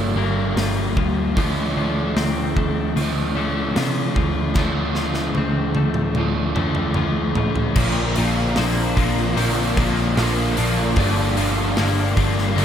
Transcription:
Already playing: G1 G2 D3 F3 G3 A#3 D4
0.16 G1 G2 D3 G3 A#3 D4
0.55 G1 G2 D3 F3 G3 A#3 D4, snare, open hi-hat
0.97 D2 F3, kick
1.36 D2 D3 F3 A3 D4, kick, open hi-hat
1.77 D2 F3
2.17 D2 C4, snare, open hi-hat
2.56 D2 A3, kick
2.96 D2 D3 F3 A3, open hi-hat
3.01 D4
3.35 D3 F3 A3 D4
3.76 C3 D3 F3 A3 D4, snare, open hi-hat
4.16 D2 F3, kick
4.54 D2 D3 F3 A3 D4, kick, snare
4.95 F3, snare
5.14 snare
5.35 D2 C4, high tom
5.75 D2 A3, high tom
5.94 mid tom
6.15 D2 D3 F3, mid tom
6.19 A3 D4
6.55 D2 D3 F3 A3 D4, mid tom
6.75 mid tom
6.94 D2 D3 F3 A3 D4, mid tom
7.35 A2 F3, floor tom
7.56 floor tom
7.76 A#1 A#2 D3 F3 A#3 D4, kick, crash
8.15 A#1 A#2 F3 A#3 D4, open hi-hat
8.55 A#1 A#2 D3 F3 A#3 C4, snare, open hi-hat
8.59 D4
8.96 A#1 A#2 F3 A#3 D4, kick, open hi-hat
9.36 A#1 A#2 D3 F3 A#3 C4 D4, open hi-hat
9.76 A#1 A#2 F3 A#3 D4, kick, open hi-hat
10.16 A#1 A#2 D3 F3 A#3, snare, open hi-hat
10.20 D4
10.57 A#1 A#2 F3 A#3 D4, open hi-hat
10.61 F3
10.96 G1 G2 D3 F3 G3 A#3 D4, kick, open hi-hat
11.37 G1 G2 D3 F3 G3 A#3 D4, open hi-hat
11.77 G1 G2 D3 G3 A#3 D4, snare, open hi-hat
12.16 G1 G2 D3 F3 G3 A#3 D4, kick, open hi-hat
12.38 snare
12.56 G1 G2 D3 G3 A#3 D4, open hi-hat

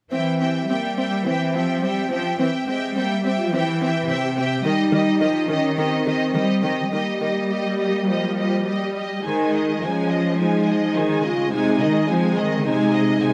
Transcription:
0.12 E3 C4 G4 E5 G5
0.40 C4 G4 E5 G5
0.69 G3 A#3 C4 G4 E5 G5
0.97 C4 G4 E5 G5
1.26 E3 C4 G4 E5 G5
1.54 F3 C4 G4 E5 G5
1.83 G3 C4 G4 E5 G5
2.10 F3 C4 C#4 G4 E5 G5
2.38 E3 C4 G4 E5 G5
2.67 G#3 C4 G4 E5 G5
2.96 G3 A#3 C4 G4 E5 G5
3.22 C4 G4 E5 G5
3.37 F4
3.50 E3 E4 G4 E5
3.54 C4 G5
3.82 C4 G4 E5 G5
4.08 C3 C4 G4 E5 G5
4.37 C4 G4 E5 G5
4.63 D#3 G3 D#4 G4 D#5
4.92 D#3 G4 D#5
5.21 D#3 F3 G4 D#5
5.47 D#3 C#4 G4 D#5
5.74 C4 G4 D#5
5.78 D#3 D#5
6.05 D#3 G4 D#5
6.34 D#3 G3 G4 D#5
6.63 D#3 G4 D#5
6.91 D#3 G3 A#3 G4 D#5
7.20 D#3 G4 D#5
7.49 G3 G4 D#5
7.79 G4 D#5
8.08 F3 G4 D#5
8.37 G4 D#5
8.67 G3 G4 D#5
8.96 G4 D#5
9.23 D#3 G#3 D#4 C5 G#5
9.53 G#4 D#5
9.81 F3 G#3 D#4 C5 G#5
9.85 C#4
10.09 G#4 D#5
10.38 G#3 D#4 C5 G#5
10.67 G#4 D#5
10.94 D#3 G#3 D#4 C5 G#5
11.24 C#3 F4 G#4 D#5
11.52 C3 G#3 D#4 C5 G#5
11.79 D#3 G#4 D#5
12.08 F3 G#3 C4 D#4 C5 G#5
12.36 D#3 G#4 D#5
12.64 C3 G#3 D#4 C5 G#5
12.90 G#4 D#5
12.94 D#5
13.20 C3 G#3 D#4 C5 G#5

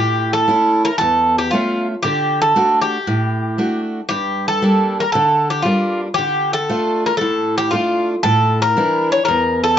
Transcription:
Already playing: A2 G4
0.33 A4
0.48 A3 C#4 E4
0.85 A#4
0.98 E2 A4
1.38 G4
1.51 A3 C#4 F4 E5
2.03 D3 G4
2.42 A4
2.56 A3 D4 F#4
2.82 G4
3.07 A2
3.58 A3 D4 F#4
4.09 G2 G4
4.48 A4
4.62 G3 A#3 D4
5.00 A#4
5.12 D3 A4
5.50 G4
5.62 G3 A#3 D4 F4
6.14 G4
6.18 D3
6.53 A4
6.69 A3 D4 F4
7.06 A#4
7.17 A2 A4
7.58 G4
7.71 A3 D4 F4
8.23 A2 A4
8.62 A#4
8.77 E3 D4 E4
9.12 C#5
9.25 E2 A#4
9.63 A4

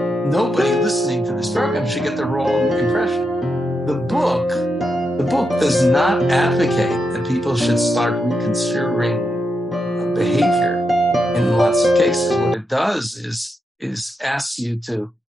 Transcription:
Already playing: A#2 F3 D4 G#4
0.33 G#4
0.58 F3 G#4
1.28 G#2
1.55 G#4
1.74 G2
1.99 F2 D#4
2.45 G#4 C5
2.69 F3 F4
3.42 C3
4.10 F3 C5
4.55 D#4
4.81 F2 F5
5.26 A4 F5
5.50 F3 D5
5.74 C5
5.96 F4 D5
6.20 C3 C5
6.43 A4
6.68 G4
6.89 F3 A4
7.60 A#2 D4
8.04 G#4
8.30 F3 D4
8.75 G#4
9.02 F3
9.71 F3 D5
10.19 D4
10.41 F2 F5
10.89 F5
11.14 F3 D5
11.38 C5
11.59 D5
11.84 F2 C5
12.07 G#4
12.30 G4

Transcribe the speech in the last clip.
nobody listening to this program should get the wrong impression. The book, the book does not advocate that people should start reconsidering uh, behavior in lots of cases. What it does is is asks you to